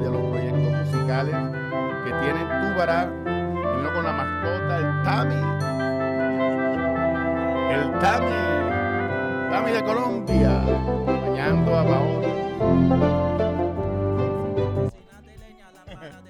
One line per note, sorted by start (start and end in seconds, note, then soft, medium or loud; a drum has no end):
0.00 0.94 G2 soft
0.00 0.71 B2 medium
0.00 0.51 D3 soft
0.00 0.32 G3 soft
0.00 1.51 G4 soft
0.13 0.71 D4 soft
0.13 0.43 D4 soft
0.13 0.32 G4 soft
0.13 0.43 D5 soft
0.33 1.89 G3 soft
0.33 0.41 E5 soft
0.52 0.94 D3 soft
0.52 0.83 D4 soft
0.52 0.92 D5 soft
0.52 0.83 D5 soft
0.72 0.94 D4 soft
0.72 0.81 G4 soft
0.92 1.26 C3 medium
0.92 2.12 C3 soft
0.92 1.02 A4 medium
0.92 triangle soft
1.13 3.28 C4 soft
1.13 1.22 G4 medium
1.32 1.46 C4 soft
1.32 1.70 E4 soft
1.32 1.41 A4 medium
1.32 1.39 E5 soft
1.52 2.86 G4 soft
1.52 1.73 B4 medium
1.71 1.86 C4 soft
1.71 2.47 E4 soft
1.71 1.92 C5 medium
1.71 1.79 E5 soft
1.90 3.27 G3 soft
1.90 2.10 G4 medium
2.10 3.28 E2 soft
2.10 2.43 E3 medium
2.10 2.31 G4 medium
2.29 3.27 E3 soft
2.29 2.52 A4 medium
2.49 2.64 C4 soft
2.49 3.06 E4 soft
2.49 3.07 G4 medium
2.49 2.56 E5 soft
2.68 3.27 C5 soft
2.87 3.02 C4 soft
2.87 3.28 G4 soft
2.87 2.94 E5 soft
3.07 3.28 E4 soft
3.25 4.43 F2 medium
3.25 3.58 F3 medium
3.25 3.39 A4 medium
3.45 4.43 F3 soft
3.55 3.65 C5 medium
3.63 3.77 A3 soft
3.63 4.01 D4 soft
3.63 3.83 D5 medium
3.63 3.72 D5 medium
3.83 4.43 A4 soft
3.83 4.03 B4 medium
4.02 4.17 A3 soft
4.02 4.79 D4 soft
4.02 4.44 A4 medium
4.02 4.11 D5 soft
4.22 4.43 A3 soft
4.41 5.17 G2 soft
4.41 4.75 G3 soft
4.41 5.40 G4 medium
4.61 5.22 D3 soft
4.80 5.38 D4 soft
4.80 4.90 D4 soft
4.80 4.89 D5 soft
5.00 5.20 C4 soft
5.00 5.22 C5 soft
5.19 5.61 G2 soft
5.19 5.53 G3 soft
5.19 5.30 D4 soft
5.19 5.29 D5 soft
5.40 5.61 D4 soft
5.40 5.50 E4 soft
5.40 6.35 G4 soft
5.40 5.60 G4 soft
5.59 6.78 C3 soft
5.59 6.77 C3 soft
5.59 7.94 C4 soft
5.59 5.70 A4 medium
5.59 7.88 E5 soft
5.59 triangle soft
5.79 7.93 G3 soft
5.79 5.88 G4 medium
5.99 6.55 E4 soft
5.99 6.09 A4 medium
6.17 6.28 B4 medium
6.17 7.33 C5 soft
6.36 7.52 G4 soft
6.36 6.48 C5 medium
6.56 7.13 E4 soft
6.56 6.66 G4 medium
6.75 7.93 E2 soft
6.75 7.93 E3 medium
6.75 6.85 G4 medium
6.95 7.93 E3 soft
6.95 7.04 A4 medium
7.14 7.71 E4 soft
7.14 7.23 G4 medium
7.35 7.43 A4 medium
7.35 7.94 C5 soft
7.54 7.93 G4 soft
7.54 7.72 C5 medium
7.72 7.93 E4 soft
7.72 7.82 B4 medium
7.91 8.71 F2 medium
7.91 8.71 F3 medium
7.91 8.71 A3 medium
7.91 8.21 A4 medium
7.91 8.70 D5 medium
8.11 9.11 F3 soft
8.21 8.26 C5 medium
8.30 8.87 D4 soft
8.30 8.62 B4 medium
8.50 8.71 A4 soft
8.60 8.69 A4 medium
8.68 9.10 G2 medium
8.68 9.09 G3 medium
8.68 9.09 B3 soft
8.68 9.00 G4 medium
8.68 9.12 F5 soft
8.88 9.10 D4 soft
8.88 9.11 F4 soft
8.99 9.08 B4 medium
9.08 10.26 C3 soft
9.08 9.45 C3 soft
9.08 10.07 C4 soft
9.08 9.51 B4 medium
9.08 10.09 E5 soft
9.29 11.83 G3 soft
9.48 9.68 E3 soft
9.48 10.07 E4 soft
9.48 10.09 C5 medium
9.68 9.78 D3 soft
9.68 12.61 C5 soft
9.88 9.97 E3 soft
9.88 10.46 G4 soft
10.08 10.17 G3 soft
10.08 11.25 E4 soft
10.27 10.61 C2 soft
10.27 11.46 C3 soft
10.27 10.48 A3 medium
10.27 11.03 A4 medium
10.27 triangle soft
10.47 10.57 G3 soft
10.47 10.85 G4 soft
10.66 10.76 A3 medium
10.66 11.05 C4 soft
10.66 10.77 E4 soft
10.66 10.76 G4 soft
10.66 10.74 C5 soft
10.86 10.96 B3 medium
10.86 12.61 G4 soft
11.06 12.40 C4 soft
11.06 11.15 C4 medium
11.06 11.16 E4 soft
11.06 11.15 G4 soft
11.06 11.46 G4 soft
11.06 11.15 C5 soft
11.26 11.35 G3 medium
11.26 11.63 E4 soft
11.45 11.77 E1 soft
11.45 12.62 E2 soft
11.45 11.77 E2 soft
11.45 11.54 G3 medium
11.45 12.22 E4 medium
11.64 11.74 A3 medium
11.64 12.02 E4 soft
11.84 11.92 G3 medium
11.84 12.21 G3 soft
11.84 11.94 E4 soft
11.84 11.94 G4 soft
11.84 11.94 C5 soft
11.90 11.98 F3 medium
11.97 12.41 G3 medium
12.03 12.62 E4 soft
12.22 12.62 G3 soft
12.22 12.31 E4 soft
12.22 12.60 G4 medium
12.22 12.32 G4 soft
12.22 12.30 C5 soft
12.41 12.62 C4 soft
12.60 12.93 F1 medium
12.60 13.78 F2 soft
12.60 12.93 F2 medium
12.60 12.73 A3 medium
12.60 13.36 F4 medium
12.80 13.18 A4 soft
12.90 12.94 C4 medium
12.99 13.37 A3 soft
12.99 13.08 D4 soft
12.99 13.38 D4 medium
12.99 13.09 A4 soft
12.99 13.10 D5 soft
13.19 13.79 A4 soft
13.38 13.79 A3 soft
13.38 13.47 A3 medium
13.38 13.46 D4 soft
13.38 13.76 D4 soft
13.38 13.46 A4 soft
13.38 13.47 D5 soft
13.57 13.67 F3 medium
13.57 14.74 D4 soft
13.76 14.10 G1 soft
13.76 14.54 G2 soft
13.76 14.10 G2 soft
13.76 14.74 G3 medium
13.76 14.74 D4 soft
13.96 14.34 G4 soft
14.16 14.25 B2 soft
14.16 14.57 C4 soft
14.16 14.25 D4 soft
14.16 14.25 G4 soft
14.16 14.26 C5 soft
14.36 14.45 A2 soft
14.36 14.75 G4 soft
14.55 14.89 G1 soft
14.55 14.89 G2 soft
14.55 14.64 B2 soft
14.55 14.64 D4 soft
14.55 14.64 G4 soft
14.55 14.65 B4 soft
14.75 14.84 C3 soft
14.75 14.85 G3 soft
14.75 14.89 D4 soft
14.75 14.89 G4 soft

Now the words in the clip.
de los proyectos musicales que tienen Tubará. Y vino con la mascota, el Tami. El Tami. Tami de Colombia, acompañando a Paola aquí.